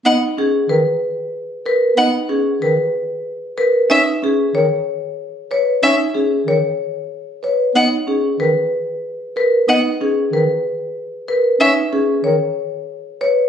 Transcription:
<<
  \new Staff \with { instrumentName = "Violin" } { \time 6/4 \key b \major \tempo 4 = 187 fis''8 r1 r4. | fis''8 r1 r4. | e''8 r1 r4. | e''8 r1 r4. |
fis''8 r1 r4. | fis''8 r1 r4. | e''8 r1 r4. | }
  \new Staff \with { instrumentName = "Marimba" } { \time 6/4 \key b \major dis''8 r8 gis'8 r8 b'8 r2 r8 b'8 r8 | dis''8 r8 gis'8 r8 b'8 r2 r8 b'8 r8 | e''8 r8 gis'8 r8 cis''8 r2 r8 cis''8 r8 | e''8 r8 gis'8 r8 cis''8 r2 r8 cis''8 r8 |
dis''8 r8 gis'8 r8 b'8 r2 r8 b'8 r8 | dis''8 r8 gis'8 r8 b'8 r2 r8 b'8 r8 | e''8 r8 gis'8 r8 cis''8 r2 r8 cis''8 r8 | }
  \new Staff \with { instrumentName = "Vibraphone" } { \time 6/4 \key b \major dis'8 r8 cis'8 r2. r8 ais'8 r8 | dis'8 r8 cis'8 r2. r8 ais'8 r8 | dis'8 r8 cis'8 r2. r8 b'8 r8 | dis'8 r8 cis'8 r2. r8 b'8 r8 |
dis'8 r8 cis'8 r2. r8 ais'8 r8 | dis'8 r8 cis'8 r2. r8 ais'8 r8 | dis'8 r8 cis'8 r2. r8 b'8 r8 | }
  \new Staff \with { instrumentName = "Bass clarinet" } { \clef bass \time 6/4 \key b \major b8 r4. dis8 r2. r8 | b8 r4. dis8 r2. r8 | cis'8 r4. dis8 r2. r8 | cis'8 r4. dis8 r2. r8 |
b8 r4. dis8 r2. r8 | b8 r4. dis8 r2. r8 | cis'8 r4. dis8 r2. r8 | }
>>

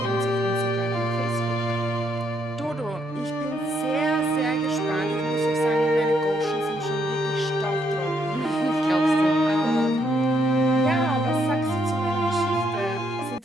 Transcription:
<<
  \new Staff \with { instrumentName = "Violin" } { \time 4/4 \key ees \major \tempo 4 = 73 d''2.~ d''8. r16 | g''4 bes''4 bes''8 g''8 g''4 | bes''4 f''4 g''8 aes''8 bes''4 | g''2 g''4 aes''4 | }
  \new Staff \with { instrumentName = "Violin" } { \time 4/4 \key ees \major g''4 f''2 r8 d''8 | ees''4. g''16 aes''16 bes''4. aes''8 | g''4. f''8 ees''4. bes'8 | c''4. ees''8 f''4~ f''16 g''16 f''16 d''16 | }
  \new Staff \with { instrumentName = "Viola" } { \time 4/4 \key ees \major g'4 f'2 r8 d'8 | ees'4. g'16 aes'16 bes'4. aes'8 | g'4. f'8 ees'4. bes8 | c'4. ees'8 f'4~ f'16 g'16 f'16 d'16 | }
  \new Staff \with { instrumentName = "Cello" } { \clef bass \time 4/4 \key ees \major bes,2. d8. r16 | ees1 | d2 ees2 | c4 bes,4 aes,4 bes,4 | }
>>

